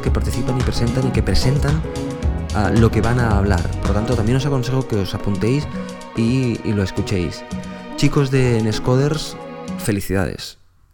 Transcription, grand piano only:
0.06 E3 B3 C#4 G#4
0.48 E3 B3 C#4 G#4
0.75 E3 B3 C#4 G#4
1.02 E3 B3 C#4 F#4
1.41 E3 B3 C#4 A#4
1.83 E3 B3 C#4 B4
2.22 E3 G#3 C#4 F#4
2.64 E3 G#3 C#4 F#4
2.91 E3 G#3 C#4 F#4
3.18 E3 G#3 A#3 E4
3.99 E3 G#3 A#3 F#4
4.38 D#3 B3 C#4 A#4
8.71 E3 B3 C#4 G#4

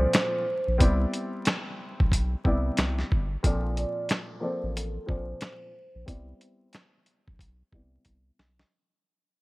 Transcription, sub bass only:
0.68 A#1
0.81 C2
2.00 B1
2.45 C2
2.78 C2
3.12 G1
3.44 A#1
4.63 A1
5.09 A#1
5.95 A#1
6.08 C2
7.28 B1
7.73 C2
8.06 C2
8.39 B1

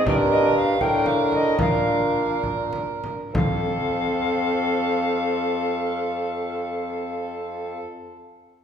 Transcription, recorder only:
0.06 D5
0.31 D#5
0.56 F5
0.81 G5
1.06 F5
1.33 D#5
1.60 F5
3.34 F5

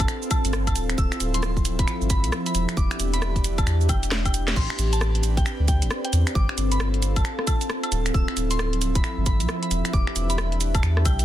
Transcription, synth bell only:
0.00 A5
0.31 A5
0.67 A5
0.98 E6
1.34 C6
1.79 B5
2.10 B5
2.46 B5
2.77 D6
3.14 B5
3.58 A5
3.89 G5
4.25 G5
4.56 C6
4.93 A5
5.37 G5
5.68 G5
6.04 G5
6.35 D6
6.71 B5
7.16 A5
7.47 A5
7.83 A5
8.14 E6
8.51 C6
8.95 B5
9.26 B5
9.63 B5
9.93 D6
10.30 B5
10.75 A5
11.05 G5

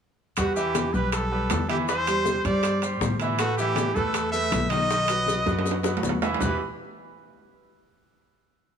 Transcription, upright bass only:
0.38 E2
0.94 B1
1.51 E2
2.45 G2
3.01 A2
3.95 E2
4.52 B1
5.46 F#2
6.03 E2
6.41 E2

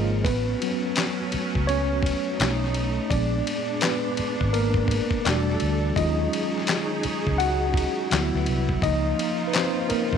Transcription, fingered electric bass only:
Already playing: G#1
0.25 A1
1.34 muted fingered electric bass stroke
1.56 C#2
2.40 B1
3.11 A#1
4.19 muted fingered electric bass stroke
4.41 G#1
5.26 E1
5.62 D2
5.97 D#2
7.05 muted fingered electric bass stroke
7.27 C#2
8.12 D2
8.34 D2
8.48 C2
8.83 C#2
9.91 muted fingered electric bass stroke
10.13 A#1

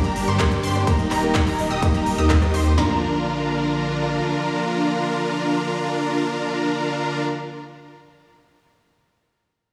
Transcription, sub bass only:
0.04 G1
0.28 G2
0.64 G2
0.87 D#1
1.11 D#1
1.47 D#1
1.71 D#1
1.94 D#1
2.18 D#2
2.54 D#2
2.78 A#1

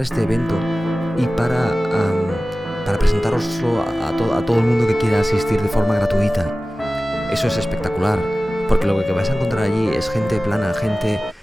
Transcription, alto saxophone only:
0.12 E4
1.16 B4
1.23 A4
2.30 B4
3.00 G#4
3.35 E4
4.53 A4
5.73 D5
6.79 E5
7.47 C#5
7.81 A4
8.82 C#5
9.52 A4
9.86 C5
10.54 D5
10.87 D#5

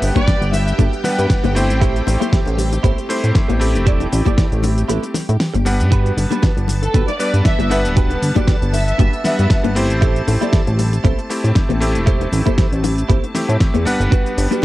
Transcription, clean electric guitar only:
0.15 D4 F#4 G4 B4
0.53 muted clean electric guitar stroke
0.78 D4 F#4 G4 A4
1.04 muted clean electric guitar stroke
1.44 muted clean electric guitar stroke
1.56 muted clean electric guitar stroke
1.81 E4 G4 A4 C5
2.20 E4 G4 A4 C5
2.58 muted clean electric guitar stroke
2.83 E4 G4 A4 C5
3.09 muted clean electric guitar stroke
3.48 muted clean electric guitar stroke
3.60 muted clean electric guitar stroke
3.86 E4 G4 A4 D5
4.25 E4 G4 A4 D5
4.63 muted clean electric guitar stroke
4.88 E4 G4 A4 B4
5.14 muted clean electric guitar stroke
5.54 muted clean electric guitar stroke
5.66 muted clean electric guitar stroke
5.91 D4 F#4 G4 B4
6.31 D4 F#4 G4 B4
6.68 muted clean electric guitar stroke
6.94 D4 F#4 G4 B4
7.19 muted clean electric guitar stroke
7.59 muted clean electric guitar stroke
7.71 muted clean electric guitar stroke
7.96 D4 F#4 G4 B4
8.35 D4 F#4 G4 D5
8.73 muted clean electric guitar stroke
8.98 D4 F#4 G4 B4
9.24 muted clean electric guitar stroke
9.64 muted clean electric guitar stroke
9.76 muted clean electric guitar stroke
10.01 E4 G4 A4 C5
10.41 E4 G4 A4 D5
10.78 muted clean electric guitar stroke
11.04 E4 G4 A4 C5
11.30 muted clean electric guitar stroke
11.69 muted clean electric guitar stroke
11.81 muted clean electric guitar stroke
12.06 E4 G4 A4 C5
12.46 E4 G4 A4 C5
12.83 muted clean electric guitar stroke
13.09 E4 G4 A4 C5
13.35 muted clean electric guitar stroke
13.74 muted clean electric guitar stroke
13.86 muted clean electric guitar stroke
14.11 D4 F#4 G4 B4
14.51 D4 F#4 G4 B4

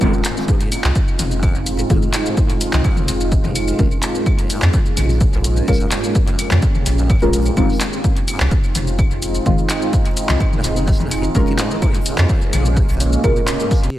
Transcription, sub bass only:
0.01 F1
0.84 C2
1.19 F1
1.55 F1
1.90 F1
2.73 C2
3.08 F1
3.44 F1
3.79 A#1
4.62 F2
4.97 A#1
5.33 A#1
5.68 A#1
6.51 F2
6.86 A#1
7.22 A#1
7.57 F1
8.40 C2
8.75 F1
9.11 F1
9.46 F1
10.29 C2
10.64 F1
11.00 F1
11.35 A#1
12.18 F2
12.53 A#1
12.89 A#1
13.24 A#1

